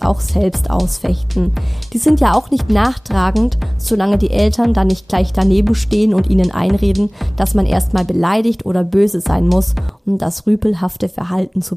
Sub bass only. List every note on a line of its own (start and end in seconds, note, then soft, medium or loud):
0.03 0.25 A1 medium
0.29 0.41 D2 medium
0.54 0.66 A1 medium
0.80 0.92 E1 loud
1.05 1.42 A1 loud
1.45 1.55 A1 medium
1.71 1.81 A1 medium
2.59 2.71 C2 loud
2.74 2.83 E2 medium
3.11 3.47 A1 loud
3.51 3.60 A1 medium
3.76 3.86 A1 medium
4.13 4.35 A1 medium
4.39 4.51 D2 medium
5.16 5.52 A1 loud
5.56 5.65 A1 medium
5.81 5.91 A1 medium
6.70 6.82 C2 loud
6.84 6.93 E2 medium
7.21 7.57 A1 loud
7.61 7.70 A1 medium
7.86 7.96 A1 medium
9.26 9.62 A1 loud
9.66 9.76 A1 medium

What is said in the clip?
auch selbst ausfechten. Die sind ja auch nicht nachtragend, solange die Eltern dann nicht gleich daneben stehen und ihnen einreden, dass man erstmal beleidigt oder böse sein muss, um das rüpelhafte Verhalten zu